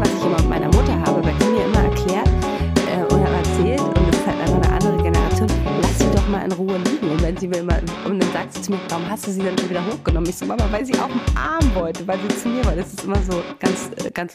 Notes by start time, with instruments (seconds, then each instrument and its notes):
Already playing: trombone E4, string section B4 D5 A5 C#6
0.05 muted overdriven electric guitar stroke, snare, clap, closed hi-hat, muted conga, high conga
0.21 tonewheel organ D3 A3 C#4, overdriven electric guitar A3 D4 F#4 C#5, low conga
0.32 trombone A4
0.38 tonewheel organ B2, trombone F#4, muted overdriven electric guitar stroke, kick, closed hi-hat, muted conga, high conga
0.56 tonewheel organ D3 A3 C#4, muted overdriven electric guitar stroke
0.72 fingered electric bass E2, overdriven electric guitar D4 F#4 G#4 C#5, string section G#4 D5 F#5, trombone G#4, kick, closed hi-hat
0.89 trombone E4, muted overdriven electric guitar stroke, high conga
1.06 tonewheel organ D3 F#3 G#3 C#4, muted overdriven electric guitar stroke, closed hi-hat, muted conga
1.23 fingered electric bass D2, tonewheel organ G#3 C#4, overdriven electric guitar D4 F#4 G#4 C#5, high conga
1.40 tonewheel organ G#3 C#4, trombone B4, muted overdriven electric guitar stroke, snare, clap, closed hi-hat
1.57 overdriven electric guitar D4 F#4 G#4 D5, muted fingered electric bass stroke, high conga
1.74 fingered electric bass B1, tonewheel organ D3 F#3 G#3 C#4, trombone G#4, muted overdriven electric guitar stroke, kick, snare, closed hi-hat
1.91 muted overdriven electric guitar stroke, low conga
2.08 tonewheel organ G#3 C#4, trombone F#4, muted overdriven electric guitar stroke, closed hi-hat, muted conga
2.25 fingered electric bass E2, muted overdriven electric guitar stroke, kick, snare
2.42 tonewheel organ G#3 C#4, overdriven electric guitar D4 F#4 G#4 C#5, closed hi-hat
2.59 fingered electric bass E2, muted overdriven electric guitar stroke
2.76 overdriven electric guitar D4 F#4 G#4 C#5, snare, clap, closed hi-hat, muted conga, high conga
2.94 low conga
3.00 trombone G#4
3.10 fingered electric bass D2, tonewheel organ D3 F#3 G#3 C#4, muted overdriven electric guitar stroke, closed hi-hat, muted conga, high conga
3.26 fingered electric bass D#2, tonewheel organ G#3 C#4, overdriven electric guitar D4 F#4 G#4 C#5
3.43 fingered electric bass E2, overdriven electric guitar D4 F#4 G#4 C#5, trombone F#4, closed hi-hat, muted conga
3.61 muted overdriven electric guitar stroke, high conga
3.78 tonewheel organ D3 F#3 G#3 C#4, trombone E4, muted overdriven electric guitar stroke, closed hi-hat, muted conga
3.95 fingered electric bass D2, tonewheel organ G#3 C#4, overdriven electric guitar D4 F#4 G#4 C#5, kick, high conga
4.13 tonewheel organ G#3 C#4, trombone D4, muted overdriven electric guitar stroke, snare, clap, closed hi-hat
4.29 overdriven electric guitar D4 F#4 G#4 D5, muted fingered electric bass stroke, high conga
4.46 fingered electric bass B1, tonewheel organ D3 F#3 G#3 C#4, trombone F#4, muted overdriven electric guitar stroke, closed hi-hat, muted conga, low conga
4.63 muted overdriven electric guitar stroke, kick, closed hi-hat, low conga
4.81 fingered electric bass E3, tonewheel organ G#3 C#4, trombone G#4, closed hi-hat, muted conga
4.98 fingered electric bass E2, muted overdriven electric guitar stroke
5.14 tonewheel organ G#3 C#4, overdriven electric guitar D4 F#4 G#4 C#5, kick, closed hi-hat, muted conga
5.27 trombone F#4, closed hi-hat
5.32 fingered electric bass F#2, muted overdriven electric guitar stroke
5.49 fingered electric bass B1, trombone E4, muted overdriven electric guitar stroke, snare, clap, closed hi-hat, muted conga, high conga
5.66 tonewheel organ D3 F#3 G#3 C#4, overdriven electric guitar D4 F#4 G#4 C#5, low conga
5.83 fingered electric bass A1, muted overdriven electric guitar stroke, snare, open hi-hat, muted conga, high conga
6.00 fingered electric bass A#1, tonewheel organ D3 F#3 G#3 C#4, muted overdriven electric guitar stroke, snare
6.17 overdriven electric guitar A3 D4 F#4 C#5, kick, closed hi-hat, muted conga
6.34 muted overdriven electric guitar stroke, high conga
6.50 muted overdriven electric guitar stroke, closed hi-hat, muted conga
6.69 overdriven electric guitar A3 D4 F#4 C#5, high conga
6.85 muted overdriven electric guitar stroke, snare, closed hi-hat, muted conga
7.02 overdriven electric guitar A3 D4 F#4 D5, high conga
7.19 muted overdriven electric guitar stroke, kick, snare, closed hi-hat, muted conga, low conga
7.36 muted overdriven electric guitar stroke, low conga
7.53 muted overdriven electric guitar stroke, closed hi-hat, muted conga
7.70 muted overdriven electric guitar stroke, kick, snare
7.87 overdriven electric guitar A3 D4 F#4 C#5, closed hi-hat, muted conga
8.04 muted overdriven electric guitar stroke
8.21 overdriven electric guitar A3 D4 F#4 C#5, snare, closed hi-hat, muted conga, high conga
8.39 low conga
8.55 muted overdriven electric guitar stroke, closed hi-hat, muted conga, high conga
8.72 overdriven electric guitar A3 D4 F#4 C#5
8.89 overdriven electric guitar A3 D4 F#4 C#5, closed hi-hat
9.06 muted overdriven electric guitar stroke, high conga
9.23 muted overdriven electric guitar stroke, closed hi-hat
9.40 overdriven electric guitar A3 D4 F#4 C#5, high conga
9.57 muted overdriven electric guitar stroke, snare, closed hi-hat, muted conga
9.74 overdriven electric guitar A3 D4 F#4 D5, high conga
9.91 muted overdriven electric guitar stroke, closed hi-hat, muted conga, low conga
10.08 muted overdriven electric guitar stroke, kick, low conga
10.25 closed hi-hat
10.42 muted overdriven electric guitar stroke, snare
10.59 overdriven electric guitar A3 D4 F#4 C#5, kick, closed hi-hat, muted conga
10.76 muted overdriven electric guitar stroke
10.92 muted overdriven electric guitar stroke, snare, closed hi-hat, muted conga, high conga
11.10 overdriven electric guitar A3 D4 F#4 C#5, low conga
11.27 muted overdriven electric guitar stroke, kick, closed hi-hat, high conga
11.44 muted overdriven electric guitar stroke
11.60 overdriven electric guitar G#3 D4 F#4 C#5, kick, closed hi-hat, muted conga
11.78 muted overdriven electric guitar stroke, high conga
11.95 muted overdriven electric guitar stroke, closed hi-hat
12.12 overdriven electric guitar G#3 D4 F#4 C#5, high conga
12.29 muted overdriven electric guitar stroke, snare, closed hi-hat, muted conga
12.46 overdriven electric guitar G#3 D4 F#4 D5, high conga
12.63 muted overdriven electric guitar stroke, kick, snare, closed hi-hat, low conga
12.80 muted overdriven electric guitar stroke, low conga
12.97 muted overdriven electric guitar stroke, closed hi-hat, muted conga
13.15 muted overdriven electric guitar stroke, kick, snare
13.31 overdriven electric guitar G#3 D4 F#4 C#5, closed hi-hat
13.50 muted overdriven electric guitar stroke
13.65 overdriven electric guitar G#3 D4 F#4 C#5, snare, closed hi-hat, muted conga, high conga
13.83 low conga
13.99 muted overdriven electric guitar stroke, closed hi-hat, muted conga, high conga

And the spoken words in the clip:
was ich immer mit meiner Mutter habe, weil die mir immer erklärt äh, oder erzählt und es ist halt einfach eine andere Generation. Lass sie doch mal in Ruhe liegen. Und wenn sie mir immer und dann sagt sie zu mir, warum hast du sie denn schon wieder hochgenommen? Ich so Mama, weil sie auf dem Arm wollte, weil sie zu mir wollte. Das ist immer so ganz ganz